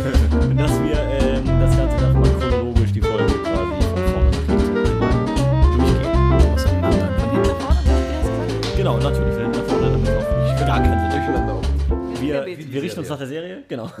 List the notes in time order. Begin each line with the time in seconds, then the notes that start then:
Already playing: E2 C4
0.13 D2, kick, snare, hi-hat pedal
0.30 A#3 C4 D4 E4 A#4, snare
0.40 C2, brush sweep, kick, snare
0.57 D4
0.66 A#1 A#3 C4 D4 E4 G4, kick, snare, hi-hat pedal
0.83 muted upright bass stroke
0.93 A1 D4, brush sweep, kick, snare
1.19 G1 A#3 C4 D4 E4 G4, kick, snare, hi-hat pedal
1.35 snare
1.45 F1 E4, brush sweep, kick, snare
1.71 A1, kick, snare, hi-hat pedal
1.87 D4
1.97 C2 C4, brush sweep, kick, snare
2.14 E3 F3 A3 C4 E4 G4
2.24 D2 G3, kick, snare, hi-hat pedal
2.39 C4, snare
2.49 E2 B3, brush sweep, kick, snare
2.75 G2, kick, snare, hi-hat pedal
3.02 A2 A4, brush sweep, kick, snare
3.18 G3 A3 C#4 E4 G4 A#4
3.27 E2 G4, kick, snare, hi-hat pedal
3.44 E4, snare
3.54 D2 F4, brush sweep, kick, snare
3.71 D4
3.80 F2 A3, kick, snare, hi-hat pedal
3.96 F#3, snare
4.06 D#2, brush sweep, kick, snare
4.15 C2
4.22 A1, kick
4.32 D2, snare, hi-hat pedal
4.48 G3 A#3 D4 E4 G4, snare
4.58 E2, brush sweep, kick, snare
4.75 A#4
4.84 A1 A4, kick, snare, hi-hat pedal
5.00 G3 A#3 C#4 D#4 F#4 A4
5.10 A#1 G4, brush sweep, kick, snare
5.26 D#4, muted upright bass stroke, snare
5.36 C2 C#4, kick, snare, hi-hat pedal
5.53 D#4
5.62 D2 F4, brush sweep, kick, snare
5.71 snare
5.78 F3 A3 C4 E4 G4, snare
5.87 A#1 C4, kick, snare, hi-hat pedal
6.02 E4, muted upright bass stroke, snare
6.13 C2 F4, brush sweep, kick, snare
6.30 F3 A3 C4 E4 G4
6.39 D2, kick, snare, hi-hat pedal
6.43 D4
6.56 C4
6.65 F2 D4, brush sweep, kick, snare
6.82 F3 A3 C4 E4 G4
6.91 G2 D4, kick, snare, hi-hat pedal
7.08 C4
7.17 A2 C#4, brush sweep, kick, snare
7.34 G3 A3 C#4 E4 G4
7.43 E2, hi-hat pedal
7.60 snare
7.70 D2, brush sweep, kick, crash
7.86 C4 E4 F4 G4 E5, kick, ride
7.96 hi-hat pedal
8.22 A1 A3 C4 E4 F4 A4 C5, brush sweep, kick
8.40 F3 A4
8.48 E3 G4, snare, hi-hat pedal
8.64 G3 A#4, snare
8.74 C2, brush sweep, kick
9.00 snare, hi-hat pedal
9.26 G1, brush sweep, kick
9.43 A#3 D4 E4 G4
9.53 snare, hi-hat pedal
9.67 F3 A3 C4 E4 G4 A4, snare, ride
9.79 F1 A3 C4 E4 G4, brush sweep
10.04 A3 C5, snare, hi-hat pedal
10.20 A3 D5, snare
10.31 C2, brush sweep, kick
10.48 C4 E5
10.56 C4, snare, hi-hat pedal
10.61 F5
10.73 B3 D4 E4 F#4 G4, snare
10.77 G5
10.83 E2, brush sweep, kick
11.10 snare, hi-hat pedal
11.27 C#4 E4 G4 A4
11.36 A1, brush sweep, kick
11.62 C#2, snare, hi-hat pedal
11.78 snare
11.89 D2 C4 E4 F4 A4, brush sweep, kick
12.15 snare, hi-hat pedal